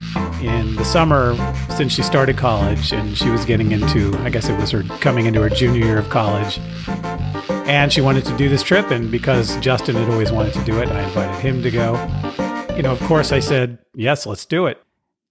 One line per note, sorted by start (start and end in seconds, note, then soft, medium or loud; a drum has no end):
0.00 0.16 A1 medium
0.15 0.40 E2 medium
0.15 0.27 C4 medium
0.15 0.27 E4 medium
0.15 0.27 A4 medium
0.15 high conga medium
0.15 short guiro medium
0.32 short guiro medium
0.46 0.71 C2 medium
0.46 0.57 C4 medium
0.46 0.58 E4 medium
0.46 0.58 A4 medium
0.46 high conga soft
0.46 long guiro medium
0.77 1.01 C2 medium
0.77 0.99 C4 medium
0.77 0.99 E4 medium
0.77 0.99 A4 medium
0.77 high conga medium
0.77 short guiro medium
0.93 short guiro medium
1.07 1.38 F1 medium
1.07 high conga soft
1.07 long guiro medium
1.38 1.62 C2 medium
1.38 1.49 C4 medium
1.38 1.49 F4 medium
1.38 1.50 A4 medium
1.38 high conga medium
1.38 short guiro medium
1.54 short guiro medium
1.69 1.93 A1 medium
1.69 1.80 C4 medium
1.69 1.80 F4 medium
1.69 1.80 A4 medium
1.69 high conga soft
1.69 long guiro medium
1.99 2.24 A1 medium
1.99 2.21 C4 medium
1.99 2.21 F4 medium
1.99 2.21 A4 medium
1.99 high conga medium
1.99 short guiro medium
2.15 short guiro medium
2.29 2.59 G1 medium
2.29 high conga soft
2.29 long guiro medium
2.59 2.84 D2 medium
2.59 2.71 D4 medium
2.59 2.71 G4 medium
2.59 2.71 A#4 medium
2.59 high conga medium
2.59 short guiro medium
2.76 short guiro medium
2.90 3.15 A#1 medium
2.90 3.02 D4 medium
2.90 3.02 G4 medium
2.90 3.02 A#4 medium
2.90 high conga soft
2.90 long guiro medium
3.20 3.45 A#1 medium
3.20 3.42 D4 medium
3.20 3.42 G4 medium
3.20 3.43 A#4 medium
3.20 high conga medium
3.20 short guiro medium
3.37 short guiro medium
3.51 3.81 G1 medium
3.51 high conga medium
3.51 long guiro medium
3.67 high conga medium
3.81 4.06 D2 medium
3.81 3.93 D4 medium
3.81 3.93 G4 medium
3.81 3.93 A#4 medium
3.81 low conga medium
3.81 short guiro medium
3.97 high conga medium
3.97 short guiro medium
4.12 4.37 A#1 medium
4.12 4.24 D4 medium
4.12 4.24 G4 medium
4.12 4.24 A#4 medium
4.12 low conga medium
4.12 long guiro medium
4.28 low conga medium
4.43 4.68 A#1 medium
4.43 4.65 D4 medium
4.43 4.65 G4 medium
4.43 4.65 A4 medium
4.43 low conga medium
4.43 short guiro medium
4.59 low conga medium
4.59 short guiro medium
4.73 4.86 A1 medium
4.73 high conga soft
4.73 long guiro medium
4.90 4.95 C4 medium
4.90 4.95 E4 medium
4.90 4.95 A4 medium
5.05 5.26 C4 medium
5.05 5.26 E4 medium
5.05 5.27 A4 medium
5.05 5.34 C5 medium
5.05 high conga medium
5.05 short guiro medium
5.20 short guiro medium
5.35 5.60 C2 medium
5.35 5.41 D5 loud
5.35 high conga soft
5.35 long guiro medium
5.51 5.82 C5 medium
5.65 5.95 C2 medium
5.65 5.72 C4 medium
5.65 5.72 E4 medium
5.65 5.72 A4 medium
5.65 high conga medium
5.65 short guiro medium
5.81 5.92 C4 medium
5.81 5.92 E4 medium
5.81 5.92 A4 medium
5.81 5.97 A#4 medium
5.81 short guiro medium
5.95 6.08 F1 loud
5.95 6.25 A4 medium
5.95 high conga soft
5.95 long guiro medium
6.11 6.17 C4 medium
6.11 6.17 F4 medium
6.11 6.17 A4 medium
6.27 6.48 C4 medium
6.27 6.48 F4 medium
6.27 6.49 A4 medium
6.27 6.70 C5 medium
6.27 high conga medium
6.27 short guiro medium
6.43 short guiro medium
6.57 6.82 A1 medium
6.57 high conga soft
6.57 long guiro medium
6.87 7.19 A1 medium
6.87 6.93 C4 medium
6.87 6.94 F4 medium
6.87 6.94 A4 medium
6.87 high conga medium
6.87 short guiro medium
7.03 7.14 C4 medium
7.03 7.14 F4 medium
7.03 7.15 A4 medium
7.03 short guiro medium
7.18 7.30 G1 medium
7.18 high conga soft
7.18 long guiro medium
7.34 7.39 D4 medium
7.34 7.40 G4 medium
7.34 7.40 A#4 medium
7.49 7.71 D4 medium
7.49 7.71 G4 medium
7.49 7.71 A#4 medium
7.49 7.78 C5 medium
7.49 high conga medium
7.49 short guiro medium
7.65 short guiro medium
7.79 8.04 A#1 medium
7.79 7.85 D5 medium
7.79 high conga soft
7.79 long guiro medium
7.96 8.27 C5 medium
8.10 8.43 A#1 medium
8.10 8.16 D4 medium
8.10 8.16 G4 medium
8.10 8.16 A#4 medium
8.10 high conga medium
8.10 short guiro medium
8.25 8.36 D4 medium
8.25 8.37 G4 medium
8.25 8.37 A4 medium
8.25 8.31 A#4 medium
8.25 short guiro medium
8.41 8.54 G1 medium
8.41 8.70 G4 medium
8.41 high conga soft
8.41 long guiro medium
8.56 8.62 D4 medium
8.56 8.62 G4 medium
8.56 8.62 A#4 medium
8.72 8.93 D4 medium
8.72 8.93 G4 medium
8.72 8.94 A#4 medium
8.72 9.15 A#4 medium
8.72 high conga medium
8.72 short guiro medium
8.88 short guiro medium
9.02 9.27 A#1 medium
9.02 high conga soft
9.02 long guiro medium
9.33 9.64 A#1 medium
9.33 9.38 D4 medium
9.33 9.38 G4 medium
9.33 9.39 A#4 medium
9.33 high conga medium
9.33 short guiro medium
9.48 9.59 D4 medium
9.48 9.60 G4 medium
9.48 9.60 A#4 medium
9.48 short guiro medium
9.64 9.76 A1 medium
9.64 high conga soft
9.64 long guiro medium
9.79 9.84 C4 medium
9.79 9.85 E4 medium
9.79 9.85 A4 medium
9.94 10.16 C4 medium
9.94 10.16 E4 medium
9.94 10.16 A4 medium
9.94 10.25 C5 medium
9.94 high conga medium
9.94 short guiro medium
10.10 short guiro medium
10.25 10.49 C2 medium
10.25 10.40 D5 medium
10.25 high conga soft
10.25 long guiro medium
10.40 10.69 C5 medium
10.55 10.87 C2 medium
10.55 10.61 C4 medium
10.55 10.61 E4 medium
10.55 10.61 A4 medium
10.55 high conga medium
10.55 short guiro medium
10.70 10.81 C4 medium
10.70 10.82 E4 medium
10.70 10.82 A4 medium
10.70 10.85 A#4 medium
10.70 short guiro medium
10.85 10.98 F1 medium
10.85 11.14 A4 medium
10.85 high conga soft
10.85 long guiro medium
11.01 11.07 C4 medium
11.01 11.07 F4 medium
11.01 11.07 A4 medium
11.16 11.38 C4 medium
11.16 11.38 F4 medium
11.16 11.38 A4 medium
11.16 11.60 C5 medium
11.16 high conga medium
11.16 short guiro medium
11.32 short guiro medium
11.46 11.71 A1 medium
11.46 high conga soft
11.46 long guiro medium
11.77 12.09 A1 medium
11.77 11.83 C4 medium
11.77 11.83 F4 medium
11.77 11.84 A4 medium
11.77 high conga medium
11.77 short guiro medium
11.93 12.04 C4 medium
11.93 12.04 F4 medium
11.93 12.04 A4 medium
11.93 short guiro medium
12.08 12.20 G1 loud
12.08 high conga soft
12.08 long guiro medium
12.23 12.29 A#3 medium
12.23 12.29 D4 medium
12.23 12.29 G4 medium
12.39 12.60 A#3 medium
12.39 12.61 D4 medium
12.39 12.61 A#4 medium
12.39 12.67 C5 medium
12.39 high conga medium
12.39 short guiro medium
12.55 short guiro medium
12.69 12.94 A#1 medium
12.69 12.74 D5 medium
12.69 high conga soft
12.69 long guiro medium
12.84 13.16 C5 medium
13.00 13.32 A#1 medium
13.00 13.06 A#3 medium
13.00 13.06 D4 medium
13.00 13.06 A4 medium
13.00 high conga medium
13.00 short guiro medium
13.15 13.26 A#3 medium
13.15 13.26 D4 medium
13.15 13.26 G4 medium
13.15 13.20 A#4 medium
13.15 short guiro medium
13.30 13.43 G1 medium
13.30 13.58 A4 medium
13.30 high conga soft
13.30 long guiro medium
13.46 13.52 A#3 medium
13.46 13.52 D4 medium
13.46 13.52 G4 medium